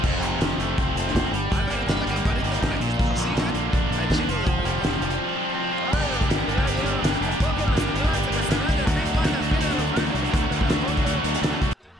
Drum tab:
CC |x---------------|----------------|----------------|----------------|
HH |--x-x-x-x-x-x-x-|x-x-x-xxx-xxx-x-|x-x-x-x-x-x-x-x-|x-x-x-xx--------|
SD |----o------oo---|----o-------o---|----o-------o---|----o-----------|
BD |o-------o---o---|o-------o---o---|o-------o---o---|o---------------|

CC |x---------------|----------------|----------------|----------------|
HH |-xxxx-x-xxx-xxxx|x-x-x-xxx-xxx-xx|x-xxx-x-xxx-xxxx|x-x-x-xxx-xxx-x-|
SD |----o----o--o---|----o-------o---|----o----o--o---|----o-------o---|
BD |o--o---o--------|o--o---o------o-|o--o---o--------|o--o---o------o-|